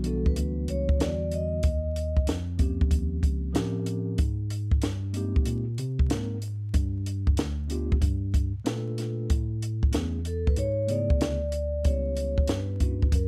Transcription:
Already playing: tine electric piano B1
0.03 tine electric piano E3 G3 B3 D4 F#4, vibraphone A4, closed hi-hat
0.26 vibraphone B4, kick
0.36 tine electric piano D2, closed hi-hat
0.68 tine electric piano C#2, vibraphone C#5, closed hi-hat
0.89 kick
0.98 tine electric piano E2 D3 E3 G3 B3 F#4, vibraphone D5, snare, closed hi-hat
1.32 vibraphone D#5, closed hi-hat
1.63 tine electric piano D#2, kick, closed hi-hat
1.96 closed hi-hat
2.17 kick
2.27 tine electric piano F2, snare, closed hi-hat
2.58 tine electric piano F3 A#3 C4 C#4 G4, kick, closed hi-hat
2.81 kick
2.91 tine electric piano D#2, kick, closed hi-hat
3.23 tine electric piano C#2, kick, closed hi-hat
3.53 tine electric piano A2 F3 C4 C#4 G4 A#4, snare, closed hi-hat
3.86 closed hi-hat
4.18 tine electric piano G#2, kick, closed hi-hat
4.50 closed hi-hat
4.71 kick
4.82 tine electric piano G2, snare, closed hi-hat
5.13 tine electric piano G#3 A#3 C4 D#4 G4, closed hi-hat
5.36 tine electric piano A#2, kick
5.46 tine electric piano A#2, closed hi-hat
5.78 tine electric piano C3, closed hi-hat
5.99 kick
6.08 tine electric piano G#2 G#3 A#3 C4 D#4 A#4, snare, closed hi-hat
6.42 closed hi-hat
6.74 tine electric piano G2, kick, closed hi-hat
7.06 closed hi-hat
7.27 kick
7.37 tine electric piano D2, snare, closed hi-hat
7.68 tine electric piano A3 B3 D4 F4 G4, closed hi-hat
7.92 kick
8.02 tine electric piano G2, kick, closed hi-hat
8.34 kick, closed hi-hat
8.55 tine electric piano A#2
8.64 tine electric piano A#2 A3 D4 F4 A4 B4, snare, closed hi-hat
8.98 snare, closed hi-hat
9.30 tine electric piano A2, kick, closed hi-hat
9.62 closed hi-hat
9.83 kick
9.92 tine electric piano E2 A3 B3 C#4 E4 G#4, snare, closed hi-hat
10.25 vibraphone A4, closed hi-hat
10.47 vibraphone B4, kick
10.56 tine electric piano G#2, vibraphone C#5, closed hi-hat
10.87 tine electric piano C#3 A3 B3 E4 G#4, vibraphone D5, closed hi-hat
11.10 kick
11.21 tine electric piano D2, snare, closed hi-hat
11.52 closed hi-hat
11.83 tine electric piano C#2 G3 B3 C#4 E4, vibraphone C#5, kick, closed hi-hat
11.87 tine electric piano G4
12.17 closed hi-hat
12.38 kick
12.48 tine electric piano G2, vibraphone B4, snare, closed hi-hat
12.80 tine electric piano A#3 C#4 D4 E4 F#4, kick, closed hi-hat
13.02 kick
13.12 tine electric piano F#2, vibraphone A#4, kick, closed hi-hat

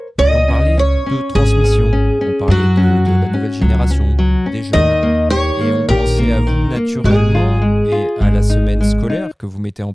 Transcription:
0.18 upright bass C#2, nylon-string guitar C#4, twelve-string acoustic guitar D#5
0.48 nylon-string guitar C#4
0.78 nylon-string guitar C#4, twelve-string acoustic guitar C#5
1.06 nylon-string guitar C#4
1.35 upright bass G#1, nylon-string guitar C#4, twelve-string acoustic guitar G#4
1.64 nylon-string guitar C#4
1.93 nylon-string guitar C#4
2.21 nylon-string guitar C#4
2.48 upright bass F#2, nylon-string guitar F#3, twelve-string acoustic guitar F#4
2.77 nylon-string guitar C#4
3.06 nylon-string guitar F#3
3.34 nylon-string guitar C#4
3.61 upright bass C#2, nylon-string guitar F#3
3.91 nylon-string guitar C#4
4.19 nylon-string guitar F#3
4.46 nylon-string guitar C#4
4.73 upright bass D#2, nylon-string guitar D#3, twelve-string acoustic guitar D#5
5.03 nylon-string guitar A#3
5.30 nylon-string guitar G4, twelve-string acoustic guitar C#5
5.61 nylon-string guitar A#3
5.89 upright bass A#1, nylon-string guitar G4, twelve-string acoustic guitar A#4
6.19 nylon-string guitar A#3
6.47 nylon-string guitar D#3
6.76 nylon-string guitar A#3
7.04 upright bass G#1, nylon-string guitar G#3, twelve-string acoustic guitar G#4
7.35 nylon-string guitar F4
7.62 nylon-string guitar G#3
7.92 nylon-string guitar F4
8.21 upright bass G#1, nylon-string guitar G#3
8.50 nylon-string guitar D#4
8.81 nylon-string guitar G#3
9.10 nylon-string guitar D#4

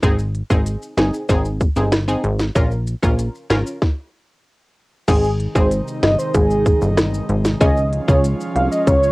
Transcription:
0.02 analog synth bass G#1, synth stab C4 D#4 G#4, kick, closed hi-hat, maracas
0.19 maracas
0.35 closed hi-hat
0.50 analog synth bass G#1, synth stab C4 D#4 G#4, kick, maracas
0.66 closed hi-hat, maracas
0.82 maracas
0.97 analog synth bass G1, synth stab C4 D#4 G#4, cross-stick, snare, closed hi-hat, maracas
1.14 maracas
1.29 analog synth bass G#1, synth stab C4 D#4 G#4, kick, closed hi-hat, maracas
1.45 maracas
1.61 kick, closed hi-hat, maracas
1.76 analog synth bass G1, synth stab C4 D#4 G#4, maracas
1.92 cross-stick, snare, closed hi-hat, maracas
2.08 synth stab C4 D#4 G#4, maracas
2.24 analog synth bass G#1, closed hi-hat
2.39 snare, maracas
2.55 analog synth bass A#1, synth stab C#4 F4 A#4, kick, closed hi-hat, maracas
2.71 maracas
2.87 closed hi-hat, maracas
3.03 analog synth bass A#1, synth stab C#4 F4 A#4, kick, maracas
3.19 closed hi-hat, maracas
3.35 maracas
3.50 analog synth bass G#1, synth stab C#4 F4 A#4, cross-stick, snare, closed hi-hat, maracas
3.67 maracas
3.82 kick, snare
5.08 analog synth bass G#1, analog synth pad C3 D#3 G#3 D#4, synth stab C4 D#4 G#4, soft synth lead G#4, kick, closed hi-hat, crash, maracas
5.24 maracas
5.40 closed hi-hat
5.55 analog synth bass G#1, synth stab C4 D#4 G#4, soft synth lead C5, kick, maracas
5.71 closed hi-hat, maracas
5.88 maracas
6.03 analog synth bass G1, soft synth lead D#5, cross-stick, snare, closed hi-hat
6.19 soft synth lead C5, maracas
6.34 analog synth bass G#1, soft synth lead G#4, kick, closed hi-hat, maracas
6.51 maracas
6.66 kick, closed hi-hat, maracas
6.82 analog synth bass G1, maracas
6.97 cross-stick, snare, closed hi-hat, maracas
7.14 maracas
7.29 analog synth bass G#1, closed hi-hat
7.45 snare, maracas
7.60 analog synth bass C#2, analog synth pad F3 C#4 F4, synth stab C#4 F4 G#4, soft synth lead D#5, kick, closed hi-hat, maracas
7.77 maracas
7.93 closed hi-hat
8.08 analog synth bass C#2, synth stab C#4 F4 G#4, soft synth lead C#5, kick, maracas
8.24 closed hi-hat, maracas
8.41 maracas
8.55 analog synth bass C2, soft synth lead F5, closed hi-hat
8.71 soft synth lead D#5, maracas
8.87 analog synth bass C#2, soft synth lead C#5, kick, closed hi-hat, maracas
9.03 maracas

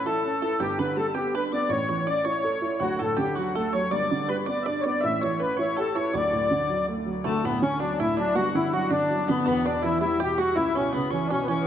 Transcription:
Already playing: upright piano A1 A2
0.06 upright piano E4, five-string banjo A4, accordion A4, tin whistle A5
0.25 upright piano C#4
0.42 upright piano E4, five-string banjo A4, accordion A4, tin whistle A5
0.60 upright piano G1 G2, five-string banjo G4, accordion G4, tin whistle G5
0.79 upright piano D3, five-string banjo B4, accordion B4, tin whistle B5
0.97 upright piano G3, accordion A4, tin whistle A5
1.14 upright piano B3, five-string banjo G4, accordion G4, tin whistle G5
1.34 upright piano D4, five-string banjo B4, accordion B4, tin whistle B5
1.52 upright piano B3, accordion D5, tin whistle D6
1.63 tin whistle D6
1.69 upright piano A1 A2, five-string banjo C#5, accordion C#5, tin whistle C#6
1.89 upright piano E3, five-string banjo C#5, accordion C#5
2.07 upright piano C#4, five-string banjo D5, accordion D5, tin whistle D6
2.25 upright piano E4, five-string banjo C#5, tin whistle C#6
2.29 accordion C#5
2.44 upright piano A4
2.62 upright piano E4
2.80 upright piano D1 D2, five-string banjo F#4, accordion F#4, tin whistle F#5
2.99 upright piano A2, five-string banjo A4, accordion A4, tin whistle A5
3.17 upright piano D3, five-string banjo G4, accordion G4, tin whistle G5
3.35 upright piano F#3, five-string banjo F#4, accordion F#4, tin whistle F#5
3.55 upright piano A3, five-string banjo A4, accordion A4
3.73 upright piano F#3, five-string banjo C#5, accordion C#5, tin whistle C#6
3.91 upright piano G1 G2, five-string banjo D5, accordion D5, tin whistle D6
4.10 upright piano D3, five-string banjo D5, accordion D5
4.28 upright piano G3, five-string banjo B4, accordion B4, tin whistle B5
4.46 upright piano B3, five-string banjo D5, accordion D5, tin whistle D6
4.62 five-string banjo D5, accordion E5
4.66 upright piano D4, accordion D5, tin whistle D6
4.81 accordion C#5, five-string banjo D5
4.86 upright piano B3, accordion D5
5.01 upright piano A1 A2, five-string banjo E5, accordion E5, tin whistle E6
5.21 upright piano E3, five-string banjo C#5, accordion C#5, tin whistle C#6
5.40 upright piano C#4, five-string banjo B4, accordion B4, tin whistle B5
5.57 upright piano E4, five-string banjo C#5, accordion C#5, tin whistle C#6
5.77 upright piano G4, five-string banjo A4, accordion A4, tin whistle A5
5.95 upright piano E4, five-string banjo C#5, accordion C#5, tin whistle C#6
6.13 upright piano D1 D2, five-string banjo D5, accordion D5, tin whistle D6
6.32 upright piano A2
6.50 upright piano D3
6.69 upright piano F#3
6.88 upright piano A3
7.06 upright piano F#3
7.24 upright piano D1 D2, five-string banjo A3, accordion A3, tin whistle A5
7.44 upright piano A2, five-string banjo B3, accordion B3, tin whistle B5
7.62 upright piano D3, accordion C#4, five-string banjo C#4, tin whistle C#6
7.80 upright piano F#3, five-string banjo D4, accordion D4, tin whistle D5
7.99 upright piano A2, five-string banjo E4, accordion E4, tin whistle E5
8.17 upright piano F#3, five-string banjo D4, accordion D4
8.35 upright piano G1 G2, five-string banjo F#4, accordion F#4, tin whistle F#5
8.55 upright piano D3, five-string banjo E4, accordion E4
8.72 upright piano F#3, five-string banjo F#4, accordion F#4, tin whistle F#5
8.90 upright piano D3, five-string banjo D4, accordion D4, tin whistle D5
9.10 upright piano F#3
9.28 upright piano D3, five-string banjo B3, accordion B3, tin whistle B5
9.43 upright piano E1 E2, five-string banjo B3, accordion B3, tin whistle A5
9.48 tin whistle B5
9.65 upright piano B2, accordion D4, five-string banjo D4, tin whistle D5
9.82 upright piano E3, five-string banjo E4, accordion E4, tin whistle E5
10.00 upright piano G3, accordion E4, five-string banjo E4, tin whistle E5
10.20 upright piano B2, five-string banjo G4, accordion G4, tin whistle G5
10.38 upright piano G3, five-string banjo F#4, accordion F#4, tin whistle F#5
10.56 upright piano C#2, five-string banjo E4, accordion E4, tin whistle E5
10.75 upright piano B2, five-string banjo C#4, accordion C#4, tin whistle C#6
10.93 upright piano C#3, five-string banjo B3, accordion B3, tin whistle B5
11.10 upright piano E3, five-string banjo C#4, accordion C#4, tin whistle C#6
11.26 accordion D4
11.30 upright piano B2, five-string banjo C#4, accordion C#4, tin whistle C#6
11.43 accordion B3
11.48 upright piano E3, five-string banjo C#4, accordion C#4, tin whistle C#6
11.61 accordion B3

